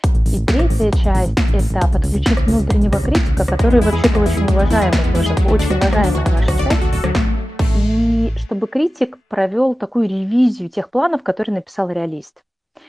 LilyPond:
<<
  \new Staff \with { instrumentName = "Synth pluck" } { \time 4/4 \key a \major \tempo 4 = 135 r1 | r1 | gis16 b16 e'16 gis'16 gis16 b16 e'16 gis'16 gis16 b16 e'16 gis'16 gis16 b16 e'16 gis'16 | fis16 a16 d'16 fis'16 fis16 a16 d'16 fis'16 fis16 a16 fis'16 d''16 a'16 fis'16 a'16 fis16 |
a16 r8. a16 r2 r8. | r1 | }
  \new Staff \with { instrumentName = "FM bass" } { \clef bass \time 4/4 \key a \major r16 a,,16 a,,16 a,,16 r16 a,,16 a,,16 a,,16 r16 e,,16 a,,16 a,,16 r16 a,,16 a,,16 a,,16 | r16 cis,16 cis,16 cis,16 r16 cis,16 cis,16 cis,16 r16 b,,16 cis,16 cis,16 r16 cis,16 cis,16 cis,16 | r16 e,16 e,16 e,16 r16 e,16 e,16 e,16 r16 d,16 e,16 e,16 r16 e,16 e,16 e,16 | r16 d,16 d,16 d,16 r16 d,16 d,16 d,16 r16 a,,16 d,16 d,16 r16 d,16 d,,16 d,16 |
a,,16 r8. a,,2 r4 | r1 | }
  \new DrumStaff \with { instrumentName = "Drums" } \drummode { \time 4/4 <hh bd>16 hh16 hho16 hh16 <hh bd sn>16 <hh ss>16 hho16 hh16 <hh bd>16 hh16 hho16 hh16 <hh bd sn>16 hh16 hho16 hh16 | <hh bd>16 hh16 hho16 hh16 <hh bd sn>16 <hh ss>16 hho16 hh16 <hh bd>16 hh16 <hho bd ss>16 hh16 <hh bd sn>16 hh16 hho16 <hh ss>16 | <hh bd>16 hh16 hho16 hh16 <hh bd sn>16 <hh ss>16 hho16 hh16 <hh bd>16 hh16 hho16 hh16 <hh bd sn>16 hh16 hho16 hh16 | <hh bd>16 hh16 hho16 <hh ss>16 <hh bd sn>16 <hh ss>16 hho16 hh16 <hh bd>16 hh16 <hho bd ss>16 hh16 <hh bd sn>16 hh16 hho16 <hh ss>16 |
<bd sn>4 <cymc bd>4 r4 r4 | r4 r4 r4 r4 | }
>>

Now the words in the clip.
И третья часть– это подключить внутреннего критика, который вообще-то очень уважаемый тоже, очень уважаемая ваша часть. И чтобы критик провел такую ревизию тех планов, которые написал реалист.